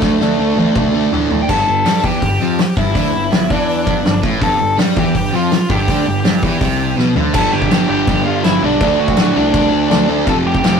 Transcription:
Already playing: lead electric guitar A3 A4
0.01 picked electric bass D2, distorted electric guitar D3 A3 D4, kick, snare
0.19 picked electric bass D2, distorted electric guitar D3 A3 D4, snare
0.38 picked electric bass D2, distorted electric guitar D3 A3 D4
0.56 picked electric bass D2, distorted electric guitar D3 A3 D4, high tom
0.75 picked electric bass D2, distorted electric guitar D3 A3 D4, kick, mid tom
0.93 picked electric bass D2, distorted electric guitar D3 A3 D4
1.11 picked electric bass A2, distorted electric guitar D3 A3 D4, floor tom
1.31 distorted electric guitar D3 A3 D4, floor tom
1.42 lead electric guitar G5
1.49 picked electric bass G1, distorted electric guitar G2, lead electric guitar A4 A5, kick, crash
1.66 picked electric bass G1, distorted electric guitar G2
1.84 picked electric bass G2, distorted electric guitar G3, snare, open hi-hat
2.03 picked electric bass E2, distorted electric guitar E3, lead electric guitar G4 G5, kick
2.22 picked electric bass G1, distorted electric guitar G2, kick, open hi-hat
2.40 picked electric bass F2, distorted electric guitar F3
2.59 muted picked electric bass stroke, muted overdriven electric guitar stroke, muted distorted electric guitar stroke, snare, open hi-hat
2.77 picked electric bass G1, distorted electric guitar G2, lead electric guitar E4 E5, kick
2.95 picked electric bass D2, distorted electric guitar D3, kick, open hi-hat
3.13 picked electric bass G1, distorted electric guitar G2
3.31 picked electric bass G1, distorted electric guitar G2, snare, open hi-hat
3.50 picked electric bass E2, distorted electric guitar E3, lead electric guitar D4 D5, kick
3.69 open hi-hat
3.87 picked electric bass G1, distorted electric guitar G2, kick
4.05 picked electric bass G1, distorted electric guitar G2, snare, open hi-hat
4.23 picked electric bass A1, distorted electric guitar A2, kick
4.42 picked electric bass G1, distorted electric guitar G2, lead electric guitar A4 A5, kick, open hi-hat
4.59 picked electric bass G1, distorted electric guitar G2
4.78 picked electric bass G2, distorted electric guitar G3, snare, open hi-hat
4.96 picked electric bass E2, distorted electric guitar E3, lead electric guitar G4 G5, kick
5.15 picked electric bass G1, distorted electric guitar G2, lead electric guitar G4 G5, kick, open hi-hat
5.33 picked electric bass F2, distorted electric guitar F3, lead electric guitar F4 F5
5.51 muted overdriven electric guitar stroke, muted distorted electric guitar stroke, muted picked electric bass stroke, snare, open hi-hat
5.70 picked electric bass G1, distorted electric guitar G2, lead electric guitar G4 G5, kick
5.88 picked electric bass D2, distorted electric guitar D3, kick, open hi-hat
6.07 picked electric bass G1, distorted electric guitar G2
6.25 picked electric bass G1, distorted electric guitar G2, snare, open hi-hat
6.43 picked electric bass E2, distorted electric guitar E3, kick
6.61 picked electric bass C2, distorted electric guitar C3, kick, open hi-hat
6.97 picked electric bass B1, distorted electric guitar B2, snare
7.16 picked electric bass D2, distorted electric guitar D3, floor tom
7.34 picked electric bass G1, distorted electric guitar G2 D3 G3, lead electric guitar A4 A5, kick, crash
7.52 picked electric bass G1, lead electric guitar G4 G5
7.62 kick
7.71 picked electric bass G1, distorted electric guitar G2 D3 G3, snare, crash
7.89 picked electric bass G1, distorted electric guitar G2 D3 G3, lead electric guitar G4 G5
8.07 picked electric bass G1, distorted electric guitar G2 D3 G3, kick, crash
8.26 picked electric bass G2, lead electric guitar F4 F5
8.44 picked electric bass G1, distorted electric guitar G2 D3 G3, lead electric guitar E4 E5, snare, crash
8.62 picked electric bass B1, distorted electric guitar G2 D3 G3, lead electric guitar D4 D5
8.80 picked electric bass D2, distorted electric guitar D3 A3 D4, kick, crash
8.99 picked electric bass D2, lead electric guitar F#4 F#5
9.08 kick
9.17 picked electric bass A2, distorted electric guitar D3 A3 D4, snare, crash
9.36 picked electric bass C2, distorted electric guitar D3 A3 D4, lead electric guitar D4 D5
9.53 picked electric bass C2, distorted electric guitar D3 A3 D4, kick, crash
9.72 picked electric bass D2
9.90 picked electric bass D2, distorted electric guitar D3 A3 D4, snare, crash
10.08 picked electric bass D2, distorted electric guitar D3 A3 D4
10.26 picked electric bass F1, distorted electric guitar F2 C3 F3, lead electric guitar A4 A5, kick, crash
10.45 picked electric bass F1, lead electric guitar G4 G5
10.54 kick
10.64 picked electric bass F1, distorted electric guitar F2 C3 F3, snare, crash

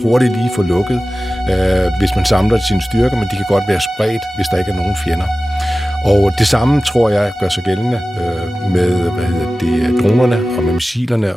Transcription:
Already playing: synth drone B3 F#4
0.04 synth drone B1, violin section F#5
3.65 synth drone D2
7.24 synth drone G#2 B3 F#4

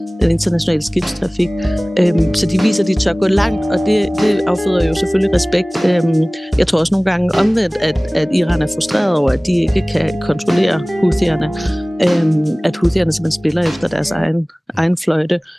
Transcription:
Already playing: vibraphone G#3 D#4 B4 F5
0.07 shaker
0.21 upright bass G#1, kick, shaker
0.47 shaker
0.61 closed hi-hat, shaker
0.85 upright bass G1, shaker
0.99 finger snap, snare, shaker
1.23 shaker
1.39 vibraphone G#3 D#4 B4, closed hi-hat, shaker
1.44 vibraphone D5
1.62 upright bass G#1, vibraphone G#3 D#4 B4, tine electric piano D#5, kick
1.67 vibraphone D5
1.77 tine electric piano B4, shaker
2.03 tine electric piano G#4, muted upright bass stroke, shaker
2.15 upright bass G#1, vibraphone G#3 D#4 B4, kick
2.20 vibraphone D5, closed hi-hat, shaker
2.44 shaker
2.55 shaker
2.59 finger snap, snare
2.84 shaker
2.97 upright bass A#1, kick, closed hi-hat, shaker
3.22 shaker
3.34 upright bass D#2, vibraphone D#4 D5 F5, kick, shaker
3.39 vibraphone F#5
3.46 vibraphone G5
3.63 shaker
3.77 closed hi-hat, shaker
4.02 upright bass D2, shaker
4.15 clean electric guitar G4, finger snap, snare, shaker
4.39 shaker
4.52 vibraphone D#4 D5 F5, closed hi-hat, shaker
4.57 clean electric guitar G#4, vibraphone G5
4.80 upright bass D#2, kick, shaker
4.93 upright bass D2, clean electric guitar G4, shaker
5.21 shaker
5.34 clean electric guitar F4, kick, closed hi-hat, shaker
5.71 clean electric guitar F4, shaker
5.75 finger snap, snare
6.00 shaker
6.14 closed hi-hat, shaker
6.52 upright bass A#1, kick, shaker
6.78 shaker
6.92 closed hi-hat, shaker
7.17 upright bass G#1
7.30 clean electric guitar G4, finger snap, snare, shaker
7.54 shaker
7.69 vibraphone A#3 G#4 C5, clean electric guitar G#4, closed hi-hat, shaker
7.74 vibraphone D#5
7.94 upright bass A#1, vibraphone A#3 G#4 C5, kick
7.98 vibraphone D5
8.08 clean electric guitar D#4, shaker
8.36 muted upright bass stroke, shaker
8.47 upright bass A#1, vibraphone A#3 G#4 C5, kick
8.52 vibraphone D#5, closed hi-hat, shaker
8.86 shaker
8.91 finger snap, snare
9.16 shaker
9.28 upright bass D#2, kick, closed hi-hat, shaker
9.54 shaker
9.67 upright bass G#1, vibraphone G#3 G#4 B4, kick, shaker
9.72 vibraphone F5
9.94 shaker
10.08 closed hi-hat, shaker
10.33 upright bass A#1
10.46 clean electric guitar F4, finger snap, snare, shaker
10.70 shaker
10.84 vibraphone G#3 F4 B4, closed hi-hat, shaker
10.89 clean electric guitar G4, vibraphone G5
10.96 vibraphone F5
11.12 upright bass B1, kick
11.22 clean electric guitar E4, shaker
11.27 upright bass A#1, clean electric guitar F4
11.53 shaker
11.66 clean electric guitar D#4, kick, closed hi-hat, shaker
12.02 shaker
12.07 clean electric guitar D#4, finger snap, snare
12.31 shaker
12.45 closed hi-hat, shaker
12.84 upright bass G#1, kick, shaker
13.10 shaker
13.25 closed hi-hat, shaker
13.49 upright bass G1, shaker
13.62 finger snap, snare, shaker
13.87 shaker
14.01 vibraphone G#3 G#4 B4, closed hi-hat, shaker
14.06 vibraphone D5

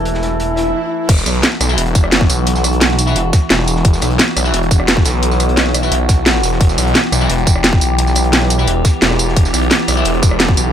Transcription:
Already playing: detuned saw bass E1, synth drone E3 A3 A4, distorted electric guitar E4 B4 E5
0.05 closed hi-hat
0.14 snare
0.23 snare, closed hi-hat
0.40 closed hi-hat, swell
0.56 snare, closed hi-hat
1.09 detuned saw bass E1, synth drone E3 B3 F#4, kick, closed hi-hat, crash
1.18 snare, tambourine
1.26 detuned saw bass B1, cross-stick, closed hi-hat, tambourine
1.34 closed hi-hat
1.43 snare, closed hi-hat
1.61 detuned saw bass B1, cross-stick, closed hi-hat, tambourine
1.69 distorted electric guitar E4 B4 E5, tambourine
1.78 detuned saw bass E1, closed hi-hat
1.86 closed hi-hat
1.95 kick, closed hi-hat, tambourine
2.04 cross-stick
2.12 snare, closed hi-hat
2.21 kick
2.29 detuned saw bass B1, closed hi-hat, tambourine
2.47 closed hi-hat
2.55 snare, tambourine
2.64 cross-stick, closed hi-hat, tambourine
2.73 closed hi-hat
2.81 snare, closed hi-hat
2.91 snare
2.99 closed hi-hat, open hi-hat, tambourine
3.07 distorted electric guitar E4 B4 E5, tambourine
3.16 detuned saw bass E1, closed hi-hat
3.33 kick, snare, closed hi-hat, tambourine
3.50 detuned saw bass E1, snare, closed hi-hat
3.59 cross-stick, snare
3.68 closed hi-hat, tambourine
3.76 snare
3.85 detuned saw bass E1, kick, closed hi-hat
3.93 snare, tambourine
4.02 detuned saw bass B1, cross-stick, closed hi-hat, tambourine
4.10 closed hi-hat
4.18 snare, closed hi-hat
4.37 detuned saw bass B1, cross-stick, closed hi-hat, tambourine
4.45 distorted electric guitar E4 B4 E5, tambourine
4.54 detuned saw bass E1, closed hi-hat
4.63 closed hi-hat
4.71 kick, closed hi-hat, tambourine
4.80 cross-stick
4.88 snare, closed hi-hat
4.97 kick
5.05 detuned saw bass B1, snare, closed hi-hat, tambourine
5.22 closed hi-hat
5.31 snare, tambourine
5.40 cross-stick, closed hi-hat, tambourine
5.49 closed hi-hat
5.57 snare, closed hi-hat
5.66 snare
5.74 cross-stick, snare, closed hi-hat, open hi-hat, tambourine
5.83 distorted electric guitar E4 B4 E5, tambourine
5.92 detuned saw bass B1, closed hi-hat
6.08 kick, snare, closed hi-hat, tambourine
6.26 snare, closed hi-hat
6.35 cross-stick, snare
6.43 detuned saw bass E1, closed hi-hat, tambourine
6.52 snare
6.61 detuned saw bass E1, synth drone G4, kick, closed hi-hat
6.69 snare, tambourine
6.78 detuned saw bass B1, cross-stick, closed hi-hat, tambourine
6.87 closed hi-hat
6.95 snare, closed hi-hat
7.12 detuned saw bass B1, cross-stick, closed hi-hat, tambourine
7.21 distorted electric guitar E4 B4 E5, tambourine
7.30 detuned saw bass E1, closed hi-hat
7.38 closed hi-hat
7.47 kick, closed hi-hat, tambourine
7.55 cross-stick
7.64 snare, closed hi-hat
7.73 kick
7.81 detuned saw bass B1, closed hi-hat, tambourine
7.98 closed hi-hat
8.06 snare, tambourine
8.15 cross-stick, closed hi-hat, tambourine
8.24 closed hi-hat
8.33 snare, closed hi-hat
8.42 snare
8.50 closed hi-hat, open hi-hat, tambourine
8.59 distorted electric guitar E4 B4 E5, tambourine
8.68 detuned saw bass E1, closed hi-hat
8.85 kick, snare, closed hi-hat, tambourine
9.02 detuned saw bass E1, snare, closed hi-hat
9.10 cross-stick, snare
9.19 closed hi-hat, tambourine
9.29 snare
9.36 detuned saw bass E1, kick, closed hi-hat
9.45 snare, tambourine
9.54 detuned saw bass B1, cross-stick, closed hi-hat, tambourine
9.71 snare, closed hi-hat
9.88 detuned saw bass B1, cross-stick, closed hi-hat, tambourine
9.97 distorted electric guitar E4 B4 E5, tambourine
10.05 detuned saw bass E1, closed hi-hat
10.14 closed hi-hat
10.23 kick, closed hi-hat, tambourine
10.31 cross-stick
10.39 snare, closed hi-hat
10.49 kick
10.57 detuned saw bass B1, closed hi-hat, tambourine

